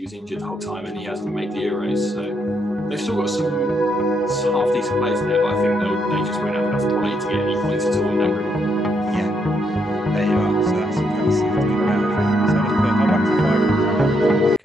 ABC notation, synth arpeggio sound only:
X:1
M:4/4
L:1/8
Q:1/4=99
K:G#m
V:1 name="Synth arpeggio sound" clef=bass
G,, D, G,, F, D, G, C, G, | G,, D, G,, F, D, G, C, G, | G,, D, G,, F, D, G, C, G, | G,, D, G,, F, D, G, F, D, |
G,, D, G,, F, D, G,, C, G, | G,, D, G,, F, D, G,, C, G, |]